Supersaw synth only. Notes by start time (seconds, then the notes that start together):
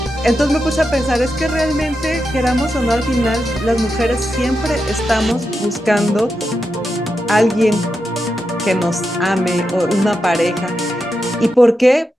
0.06 G5
0.17 C5
0.28 C5
0.39 C5
0.50 G5
0.61 C5
0.72 C5
0.82 F5
0.93 C5
1.04 C5
1.15 F5
1.26 C5
1.37 C5
1.48 F5
1.59 C5
1.70 C5
1.81 G5
1.92 C5
2.03 C5
2.14 C5
2.25 G5
2.36 C5
2.47 C5
2.58 F5
2.68 C5
2.79 C5
2.90 F5
3.02 C5
3.13 C5
3.24 F5
3.35 C5
3.46 C5
3.56 D#5
3.68 G4
3.78 G4
3.89 G4
4.01 D#5
4.11 G4
4.22 G4
4.33 C5
4.44 G4
4.55 G4
4.66 A#4
4.77 G4
4.88 G4
4.98 A4
5.10 G4
5.20 G4
5.31 A#4 D5
5.42 F4
5.53 F4
5.64 F4
5.75 A#4 D5
5.86 F4
5.97 F4
6.08 A4 C5
6.19 F4
6.30 F4
6.41 A4 C5
6.52 F4
6.63 F4
6.74 A4 C5
6.85 F4
6.96 F4
7.07 D5 F5
7.17 A#4
7.28 A#4
7.40 A#4
7.50 D5 F5
7.61 A#4
7.72 A#4
7.83 A#4 D5
7.94 A#4
8.05 A#4
8.16 A#4 D5
8.27 A#4
8.38 A#4
8.49 A#4 D5
8.60 A#4
8.71 A#4
8.82 A#4 D5
8.93 F4
9.04 F4
9.15 F4
9.26 A#4 D5
9.37 F4
9.48 F4
9.58 A4 C5
9.69 F4
9.80 F4
9.91 A4 C5
10.02 F4
10.13 F4
10.24 A4 C5
10.35 F4
10.46 F4
10.57 D5 F5
10.68 A#4
10.79 A#4
10.90 A#4
11.01 D5 F5
11.12 A#4
11.22 A#4
11.33 A#4 D5
11.44 A#4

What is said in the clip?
entonces me puse a pensar, es que realmente, queramos o no, al final, las mujeres siempre estamos buscando alguien que nos ame o una pareja. ¿Y por qué?